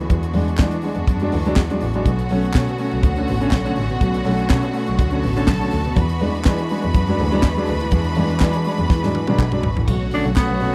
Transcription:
Already playing: D3 G#3 B3 F#4
0.10 E2 E3 D4, kick, closed hi-hat
0.23 closed hi-hat
0.33 E2 G#3 D4, open hi-hat
0.48 closed hi-hat
0.57 E3, kick, snare, clap
0.60 G#3 D4, clap
0.71 E3, closed hi-hat
0.82 G#3 D4, open hi-hat
0.95 E2, closed hi-hat
1.07 F#2, kick, closed hi-hat
1.20 F#3 G#3 D4, closed hi-hat
1.32 D2 E3, open hi-hat
1.46 F#3 G#3 D4, closed hi-hat
1.56 E2, kick, snare, clap
1.70 F#3 G#3 D4, closed hi-hat
1.81 A1 E3, open hi-hat
1.94 F#3 G#3 D4, closed hi-hat
2.04 B1 B2 D3 A3 C#4 F#4 F#5, kick, closed hi-hat
2.19 closed hi-hat
2.29 B1 A3 C#4, open hi-hat
2.45 closed hi-hat
2.53 B2 A3, kick, snare, clap
2.56 C#4, clap
2.68 B2, closed hi-hat
2.78 A3 C#4, open hi-hat
2.91 B1, closed hi-hat
3.03 D2, kick, closed hi-hat
3.16 D3 A3 C#4, closed hi-hat
3.28 A1 B2, open hi-hat
3.41 D3 A3 C#4, closed hi-hat
3.51 B1, kick, snare, clap
3.53 clap
3.65 D3 A3 C#4, closed hi-hat
3.76 A1, open hi-hat
3.90 B2, closed hi-hat
4.00 B1 B2, kick, closed hi-hat
4.14 closed hi-hat
4.25 B1 A3 C#4, open hi-hat
4.39 closed hi-hat
4.49 B2 A3 C#4, kick, snare, clap
4.62 B2, closed hi-hat
4.73 A3 C#4, open hi-hat
4.86 B1, closed hi-hat
4.99 D2, kick, closed hi-hat
5.11 D3 A3 C#4, closed hi-hat
5.23 A1 B2 A4 A5, open hi-hat
5.36 D3 A3 C#4, closed hi-hat
5.47 B1, kick, snare, clap
5.60 D3 A3 C#4, closed hi-hat
5.71 D2, snare, open hi-hat
5.85 B2, closed hi-hat
5.96 E2 E3 G#3 D4 B4 B5, kick, closed hi-hat
6.09 closed hi-hat
6.19 E2 G#3 D4, open hi-hat
6.35 closed hi-hat
6.44 E3, kick, snare, clap
6.46 G#3 D4, clap
6.58 E3, closed hi-hat
6.69 G#3 D4, open hi-hat
6.82 E2, closed hi-hat
6.94 F#2, kick, closed hi-hat
7.07 F#3 G#3 D4, closed hi-hat
7.19 D2 E3, open hi-hat
7.32 F#3 G#3 D4, closed hi-hat
7.42 E2, kick, snare, clap
7.56 F#3 G#3 D4, closed hi-hat
7.66 D2, open hi-hat
7.80 E3, closed hi-hat
7.91 E2 E3, kick, closed hi-hat
8.04 closed hi-hat
8.15 E2 G#3 D4, open hi-hat
8.30 closed hi-hat
8.40 E3 G#3, kick, snare, clap
8.41 D4, clap
8.53 E3, closed hi-hat
8.64 G#3 D4, open hi-hat
8.78 E2, closed hi-hat
8.90 E3, kick, snare
9.03 G#2 F#3 G#3 D4, snare
9.15 E3, high tom
9.27 B2 F#3 G#3 D4, high tom
9.38 B1, kick, clap, mid tom
9.52 F#3 G#3 D4, mid tom
9.63 G#1, floor tom
9.77 A1 E3, floor tom
9.88 B1 B2 D3 A3 B3 F#4 C#5 F#5, kick, crash
10.02 A3 C#4
10.11 D3 A3 C#4 D4, open hi-hat
10.24 B1, closed hi-hat
10.36 A3 B3, kick, snare, clap, closed hi-hat
10.38 C#4, clap
10.49 B1 B2
10.60 B2 A3 C#4, open hi-hat

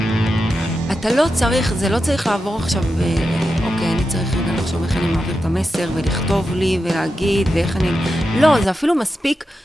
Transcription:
Already playing: A1 A2
0.09 mid tom
0.27 floor tom
0.38 floor tom
0.48 E1 E2, kick, crash
0.67 E1 E2
1.08 snare, open hi-hat
1.26 E1 E2
1.42 F1 F2, kick
1.66 E1 E2, kick, open hi-hat
1.82 E1 E2
2.24 snare, open hi-hat
2.58 E1 E2
2.71 E1 E2
2.82 E1 E2, kick, open hi-hat
2.99 E1 E2
3.16 E1 E2, kick
3.31 snare
3.41 snare, open hi-hat
3.58 A1 A2, kick
3.98 C2 C3, kick, open hi-hat
4.33 A#1 A#2, kick
4.43 A1 A2
4.54 E1 E2, snare, open hi-hat
4.90 E1 E2, kick
5.14 E1 E2, kick, open hi-hat
5.30 E1 E2
5.73 snare, open hi-hat
5.89 E1 E2
6.06 F1 F2, kick
6.29 E1 E2, kick, open hi-hat
6.47 E1 E2
6.88 snare, open hi-hat
7.22 E1 E2
7.34 E1 E2
7.46 E1 E2, kick, open hi-hat
7.63 E1 E2
7.80 E1 E2, kick
8.04 snare, open hi-hat
8.21 A1 A2, kick

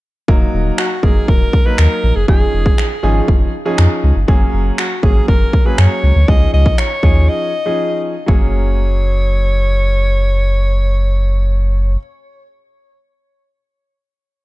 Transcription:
0.28 D#1 F#3 A#3 D#4 A#4, kick
0.53 D#1
0.78 F#4, finger snap
1.03 F#1 F#3 A#3 D#4 G#4 A#4, kick
1.28 D#1 A#4, kick
1.53 kick
1.66 F#3 A#3 D#4 A#4 B4
1.78 D#2 A#4, finger snap
2.03 A#1
2.16 F#1 G#4
2.28 F1 F3 C#4 D#4 G#4, kick
2.53 F1
2.66 kick
2.78 finger snap
3.03 G#1 F3 C#4 D#4 G#4
3.28 F1, kick
3.65 F3 C#4 D#4 G#4
3.78 F2, finger snap
4.03 C#2
4.16 G1
4.28 F#1 F#3 A#3 C#4 G#4, kick
4.53 F#1
4.78 F#4, finger snap
5.03 G#1 F#3 A#3 C#4 G#4, kick
5.28 F#1 A#4, kick
5.53 kick
5.65 F#3 A#3 C#4 G#4 B4
5.78 F#2 C#5, finger snap
6.03 C#2
6.16 D2
6.28 C#2 F3 C#4 D#4 G#4 D#5, kick
6.53 C#2 D#5
6.66 kick
6.78 C#5, finger snap
7.03 D#2 F3 C#4 D#4 G#4, kick
7.29 D#5
7.66 F3 C#4 D#4 G#4
8.26 F#1 F#3 A#3 C#4 C#5, kick
8.30 G#4

